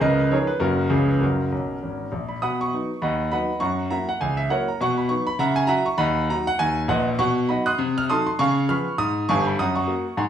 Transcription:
0.01 0.27 C#2 medium
0.01 0.27 C#3 loud
0.01 0.18 A#4 medium
0.01 0.18 B4 medium
0.01 0.20 D#5 loud
0.20 0.32 B4 medium
0.31 0.48 F3 soft
0.31 0.48 B3 soft
0.31 0.48 D#4 medium
0.31 0.49 G#4 medium
0.31 0.49 A#4 medium
0.31 0.50 C#5 medium
0.47 0.61 B4 medium
0.60 0.86 F#1 medium
0.60 0.86 F#2 medium
0.60 0.77 F#3 medium
0.60 0.77 A#3 medium
0.60 0.89 C#4 medium
0.60 0.89 F#4 medium
0.60 0.91 A#4 medium
0.90 1.16 C#2 medium
0.90 1.16 C#3 medium
0.90 1.07 F3 medium
0.90 1.07 B3 soft
0.90 1.08 C#4 medium
0.90 1.08 F4 medium
0.90 1.09 G#4 medium
1.08 1.21 B4 medium
1.21 1.45 F#1 medium
1.21 1.46 F#2 medium
1.21 2.08 C#4 medium
1.21 2.08 F#4 medium
1.21 2.11 A#4 medium
1.52 1.74 B1 medium
1.83 2.05 G#1 medium
2.12 2.34 A#1 medium
2.29 2.41 B5 medium
2.42 2.67 B2 medium
2.42 2.59 F#5 medium
2.42 2.59 B5 medium
2.42 2.60 D#6 medium
2.61 3.02 C#6 medium
2.73 2.89 F#3 soft
2.73 2.90 B3 soft
2.73 2.90 D#4 soft
3.02 3.27 D#2 medium
3.02 3.30 D#5 medium
3.02 3.30 F#5 medium
3.02 3.30 B5 medium
3.32 3.48 F#3 medium
3.32 3.48 B3 medium
3.32 3.49 D#4 medium
3.32 3.60 D#5 medium
3.32 3.60 F#5 medium
3.32 3.61 B5 medium
3.60 3.86 F#2 medium
3.60 3.89 F#5 medium
3.60 3.89 A#5 medium
3.60 3.90 C#6 medium
3.90 4.07 F#3 soft
3.90 4.07 A#3 soft
3.90 4.07 E4 medium
3.90 4.08 E5 medium
3.90 4.07 F#5 medium
3.90 4.08 A#5 medium
4.09 4.21 F#5 medium
4.21 4.46 C#2 medium
4.21 4.39 G#5 medium
4.37 4.50 E5 medium
4.50 4.66 F#3 soft
4.50 4.67 A#3 medium
4.50 4.67 E4 medium
4.50 4.68 A#4 medium
4.50 4.67 C#5 medium
4.50 4.68 F#5 medium
4.68 4.80 A#5 medium
4.81 5.06 B2 loud
4.81 4.98 F#5 medium
4.81 4.99 C#6 loud
4.97 5.10 B5 medium
5.09 5.26 F#3 soft
5.09 5.27 B3 medium
5.09 5.26 D#4 medium
5.09 5.27 C#6 medium
5.27 5.39 B5 loud
5.39 5.65 C#3 loud
5.39 5.57 E5 medium
5.39 5.57 F#5 medium
5.39 5.57 A#5 loud
5.56 5.69 G#5 loud
5.67 5.84 F#3 medium
5.67 5.85 E4 medium
5.67 5.85 F#4 medium
5.67 5.86 E5 medium
5.67 5.86 F#5 medium
5.67 5.86 A#5 loud
5.86 5.99 C#6 medium
5.98 6.24 D#2 loud
5.98 6.27 D#5 medium
5.98 6.27 F#5 medium
5.98 6.29 B5 loud
6.30 6.46 F#3 medium
6.30 6.46 D#4 medium
6.30 6.47 F#4 medium
6.30 6.48 A#5 loud
6.47 6.59 F#5 loud
6.59 6.85 D#2 medium
6.59 6.89 G#5 loud
6.88 7.13 A#1 medium
6.88 7.13 A#2 medium
6.88 7.06 B4 medium
6.88 7.06 D#5 medium
6.88 7.07 F#5 loud
7.19 7.44 B2 loud
7.19 7.47 F#5 medium
7.19 7.49 C#6 loud
7.49 7.65 F#3 medium
7.49 7.66 D#4 medium
7.49 7.66 F#4 medium
7.49 7.66 D#5 medium
7.49 7.66 F#5 medium
7.49 7.67 B5 medium
7.66 7.94 C6 medium
7.66 7.94 D#6 medium
7.66 7.96 F#6 loud
7.79 8.04 C3 loud
7.98 8.09 F6 loud
8.10 8.26 F#3 medium
8.10 8.26 D#4 medium
8.10 8.26 A4 medium
8.10 8.26 A5 medium
8.10 8.25 C6 loud
8.10 8.27 D#6 loud
8.27 8.39 C6 medium
8.39 8.64 C#3 loud
8.39 8.68 F5 medium
8.39 8.67 G#5 medium
8.39 8.69 C#6 loud
8.69 8.85 F3 medium
8.69 8.85 B3 medium
8.69 8.86 G#4 medium
8.69 8.97 B5 medium
8.69 8.97 C#6 medium
8.69 8.99 F6 loud
8.98 9.24 G#2 medium
8.98 9.28 D#6 loud
9.29 9.52 G1 medium
9.29 9.53 G2 loud
9.29 9.46 F5 medium
9.29 9.46 G#5 loud
9.29 9.46 C#6 loud
9.46 9.58 B5 medium
9.59 9.84 F#2 medium
9.59 9.75 F#5 medium
9.59 9.75 A#5 medium
9.59 9.77 D#6 loud
9.75 10.15 F#5 medium
9.75 10.15 A#5 medium
9.75 10.18 C#6 medium
9.87 10.03 F#3 soft
9.87 10.04 A#3 medium
9.87 10.04 F#4 medium
10.17 10.30 G#2 medium
10.17 10.30 F#5 medium
10.17 10.30 G#5 medium
10.17 10.30 C6 medium

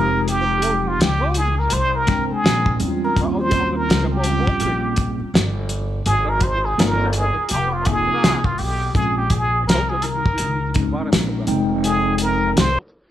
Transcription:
0.00 0.96 F1 loud
0.00 1.08 G#3 medium
0.00 1.08 C4 medium
0.00 1.08 D#4 medium
0.00 1.09 G4 medium
0.00 0.28 A#4 loud
0.28 0.89 G4 medium
0.28 closed hi-hat medium
0.62 closed hi-hat medium
0.88 1.01 F4 medium
1.00 1.68 C#2 medium
1.00 1.35 G4 medium
1.00 snare loud
1.00 closed hi-hat medium
1.34 1.61 G#4 medium
1.34 closed hi-hat medium
1.59 1.74 A#4 medium
1.70 2.27 C2 loud
1.70 1.97 C5 medium
1.70 closed hi-hat medium
1.96 2.34 A#4 medium
2.07 3.10 G#3 medium
2.07 2.79 C4 medium
2.07 3.11 D4 medium
2.07 3.11 G5 medium
2.07 kick medium
2.07 snare soft
2.07 closed hi-hat medium
2.30 2.74 G#4 medium
2.30 muted upright bass stroke medium
2.44 2.78 A#1 medium
2.44 snare loud
2.44 closed hi-hat medium
2.66 kick medium
2.79 3.15 E2 medium
2.79 3.14 G3 medium
2.79 3.15 C4 medium
2.79 3.15 C#4 medium
2.79 2.89 E4 medium
2.79 closed hi-hat medium
2.87 3.16 F4 medium
3.04 3.20 A#4 medium
3.15 3.85 D#2 medium
3.15 4.19 G3 medium
3.15 4.19 C4 medium
3.15 4.19 C#4 medium
3.15 4.20 F4 medium
3.15 kick loud
3.15 closed hi-hat medium
3.40 3.77 C5 medium
3.51 kick medium
3.51 closed hi-hat medium
3.76 4.14 A#4 medium
3.89 4.44 C#2 medium
3.89 snare loud
3.89 closed hi-hat medium
4.12 5.20 G4 medium
4.24 5.28 G3 medium
4.24 5.28 C4 medium
4.24 5.28 C#4 medium
4.24 5.28 F4 medium
4.24 closed hi-hat medium
4.47 muted upright bass stroke soft
4.47 kick medium
4.60 5.17 A#1 medium
4.60 closed hi-hat medium
4.96 kick medium
4.96 closed hi-hat medium
5.20 muted upright bass stroke medium
5.34 6.02 G1 loud
5.34 snare loud
5.34 closed hi-hat medium
5.69 closed hi-hat medium
6.06 6.75 G#1 loud
6.06 6.31 G#4 medium
6.06 closed hi-hat medium
6.29 6.45 A#4 loud
6.41 6.67 C5 loud
6.41 kick medium
6.41 closed hi-hat medium
6.65 6.82 G#4 loud
6.78 7.34 G1 medium
6.78 7.06 A#3 medium
6.78 7.06 C4 medium
6.78 7.06 D#4 medium
6.78 7.06 F4 medium
6.78 7.14 A#4 loud
6.78 snare loud
6.78 closed hi-hat medium
7.13 7.52 G#4 medium
7.13 closed hi-hat medium
7.37 muted upright bass stroke soft
7.49 8.06 F1 medium
7.49 7.74 G4 medium
7.49 closed hi-hat medium
7.72 7.88 F4 medium
7.85 8.40 A#3 medium
7.85 8.40 C4 medium
7.85 8.41 D#4 medium
7.85 8.41 F4 medium
7.85 8.46 G#4 loud
7.85 kick medium
7.85 closed hi-hat medium
8.09 muted upright bass stroke soft
8.23 8.57 C2 medium
8.23 snare loud
8.23 closed hi-hat loud
8.44 8.60 F4 medium
8.44 kick medium
8.58 8.94 B1 medium
8.58 8.94 G4 medium
8.58 open hi-hat soft
8.94 9.64 A#1 loud
8.94 9.22 G#3 medium
8.94 9.23 C4 medium
8.94 9.23 C#4 medium
8.94 9.23 F4 medium
8.94 9.15 G#4 medium
8.94 kick loud
8.94 closed hi-hat medium
9.17 9.33 G4 medium
9.30 9.66 G#4 medium
9.30 kick medium
9.30 closed hi-hat medium
9.67 10.23 C2 medium
9.67 9.91 A#4 medium
9.67 snare loud
9.67 closed hi-hat medium
9.89 10.04 G#4 medium
10.02 10.75 A#4 medium
10.02 closed hi-hat medium
10.26 muted upright bass stroke soft
10.26 kick loud
10.38 10.95 C#2 medium
10.38 closed hi-hat medium
10.74 11.45 G#3 medium
10.74 11.46 C4 medium
10.74 11.48 C#4 medium
10.74 11.46 D#4 medium
10.74 kick medium
10.74 closed hi-hat medium
10.98 muted upright bass stroke soft
11.12 11.46 A#1 medium
11.12 snare loud
11.12 closed hi-hat loud
11.46 12.52 F1 loud
11.46 12.64 G#3 loud
11.46 12.65 C4 medium
11.46 12.65 D#4 medium
11.46 12.65 G5 loud
11.46 closed hi-hat medium
11.84 12.23 G#4 medium
11.84 closed hi-hat medium
12.18 12.59 A#4 medium
12.18 closed hi-hat medium
12.57 12.79 C2 loud
12.57 12.79 C5 loud
12.57 snare loud
12.57 closed hi-hat medium

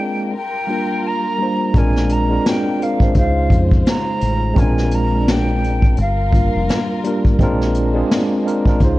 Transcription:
0.00 0.20 G#3 loud
0.00 0.31 G#3 medium
0.00 0.32 A#3 medium
0.00 0.21 C4 medium
0.00 0.21 D4 medium
0.00 0.32 D4 medium
0.00 0.22 F4 medium
0.00 0.22 A#4 loud
0.00 0.35 G5 loud
0.33 1.73 G3 medium
0.33 1.73 F4 medium
0.33 1.73 A#4 medium
0.33 1.09 G5 loud
0.67 1.32 G3 medium
0.67 1.33 A#3 medium
0.67 1.33 D4 medium
0.67 1.34 F4 medium
0.67 1.34 A#4 medium
1.07 1.79 A#5 loud
1.38 1.71 G3 medium
1.38 1.72 A#3 medium
1.38 1.72 D4 medium
1.38 1.72 F4 medium
1.42 1.73 C5 medium
1.74 2.37 A#1 loud
1.74 3.14 G#3 medium
1.74 2.24 G#3 loud
1.74 3.14 A#3 medium
1.74 2.24 C4 medium
1.74 3.14 D4 medium
1.74 2.25 D4 medium
1.74 2.25 F4 medium
1.74 kick loud
1.74 closed hi-hat medium
1.78 2.26 A#4 loud
1.78 2.14 G#5 loud
1.96 snare soft
2.09 2.49 A#5 loud
2.09 closed hi-hat medium
2.29 2.75 G#3 medium
2.29 2.75 C4 medium
2.29 2.76 D4 medium
2.29 2.76 F4 medium
2.29 2.77 A#4 medium
2.46 2.85 G5 loud
2.46 snare loud
2.46 closed hi-hat medium
2.79 2.98 G#3 medium
2.79 2.99 C4 medium
2.79 2.99 D4 medium
2.79 3.00 F4 medium
2.79 3.00 A#4 medium
2.79 3.17 F5 medium
2.79 closed hi-hat medium
2.99 3.14 G#3 medium
2.99 3.15 C4 medium
2.99 3.16 D4 medium
2.99 3.16 F4 medium
2.99 3.17 C5 medium
2.99 kick loud
3.14 3.47 C#2 loud
3.14 4.55 C#3 medium
3.14 4.44 G#3 medium
3.14 4.45 C#4 medium
3.14 4.45 D#4 medium
3.14 4.55 F4 medium
3.14 4.46 F4 medium
3.14 4.55 C5 medium
3.14 3.59 F5 medium
3.14 kick medium
3.14 closed hi-hat medium
3.19 4.46 C5 medium
3.50 3.82 F2 medium
3.50 kick loud
3.50 closed hi-hat medium
3.71 kick medium
3.86 4.61 A#5 loud
3.86 snare loud
3.86 closed hi-hat medium
4.21 4.53 A1 medium
4.21 closed hi-hat medium
4.53 5.94 A#1 loud
4.53 5.84 G#3 medium
4.53 5.96 G#3 medium
4.53 5.96 A#3 medium
4.53 5.85 C4 loud
4.53 4.64 C#4 medium
4.53 5.96 D4 medium
4.53 5.86 F4 loud
4.53 kick loud
4.53 closed hi-hat medium
4.57 5.86 A#4 loud
4.57 4.96 G#5 loud
4.62 5.89 D4 medium
4.78 snare soft
4.91 5.32 A#5 medium
4.91 closed hi-hat medium
5.28 5.99 G5 medium
5.28 snare loud
5.28 closed hi-hat medium
5.64 closed hi-hat medium
5.82 kick medium
5.97 6.48 G1 loud
5.97 7.38 G3 medium
5.97 7.38 F4 medium
5.97 7.38 A#4 medium
5.97 7.01 F5 medium
5.97 closed hi-hat medium
6.31 6.97 G3 medium
6.31 6.97 A#3 medium
6.31 6.97 D4 medium
6.31 6.98 F4 medium
6.31 6.98 A#4 medium
6.31 kick loud
6.31 closed hi-hat medium
6.55 6.67 F1 medium
6.69 snare loud
6.69 closed hi-hat medium
7.04 7.36 G3 medium
7.04 7.36 A#3 medium
7.04 7.37 D4 medium
7.04 7.37 F4 medium
7.04 7.38 A#4 medium
7.04 closed hi-hat medium
7.25 kick medium
7.39 8.02 A#1 loud
7.39 8.79 G#3 medium
7.39 7.89 G#3 loud
7.39 8.79 A#3 medium
7.39 7.89 C4 loud
7.39 8.79 D4 medium
7.39 7.90 D4 loud
7.39 7.90 F4 loud
7.39 kick loud
7.39 closed hi-hat medium
7.43 7.91 A#4 loud
7.61 snare soft
7.74 closed hi-hat medium
7.93 8.40 G#3 medium
7.93 8.40 C4 medium
7.93 8.40 D4 medium
7.93 8.41 F4 medium
7.93 8.41 G#4 loud
8.11 snare loud
8.11 closed hi-hat medium
8.44 8.63 G#3 medium
8.44 8.63 C4 medium
8.44 8.64 D4 medium
8.44 8.64 F4 medium
8.44 8.65 A#4 medium
8.44 closed hi-hat medium
8.65 8.79 G#3 medium
8.65 8.80 C4 medium
8.65 8.81 D4 medium
8.65 8.81 F4 medium
8.65 kick medium
8.69 8.82 A#4 loud
8.80 8.98 C#2 loud
8.80 8.98 C#3 medium
8.80 8.98 G#3 medium
8.80 8.98 C#4 medium
8.80 8.98 D#4 medium
8.80 8.98 F4 medium
8.80 8.98 C5 medium
8.80 kick medium
8.80 closed hi-hat medium
8.84 8.98 C5 medium

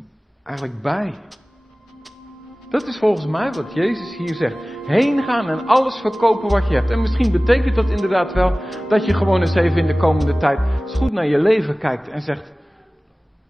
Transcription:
0.57 8.18 A#3 medium
0.57 11.09 C4 medium
0.57 11.09 C6 medium
0.57 cabasa soft
0.69 11.09 A#4 medium
1.05 8.71 F4 medium
1.31 6.50 F5 medium
1.31 cabasa soft
2.05 cabasa soft
2.79 cabasa soft
3.16 cabasa soft
3.53 cabasa soft
4.28 cabasa soft
5.02 cabasa soft
5.76 cabasa soft
6.13 cabasa soft
6.50 7.95 C2 medium
6.50 11.09 C4 medium
6.50 cabasa soft
6.72 11.09 G4 medium
6.72 11.09 D#5 medium
7.24 cabasa soft
7.98 cabasa soft
8.35 8.55 G1 loud
8.72 cabasa soft
9.09 10.18 F2 loud
9.09 cabasa soft
9.46 cabasa soft
10.20 10.40 D#2 medium
10.20 cabasa soft
10.58 10.77 C2 medium
10.94 11.09 C2 medium
10.94 cabasa soft

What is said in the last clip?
eigenlijk bij. Dat is volgens mij wat Jezus hier zegt. Heen gaan en alles verkopen wat je hebt. En misschien betekent dat inderdaad wel dat je gewoon eens even in de komende tijd eens goed naar je leven kijkt en zegt: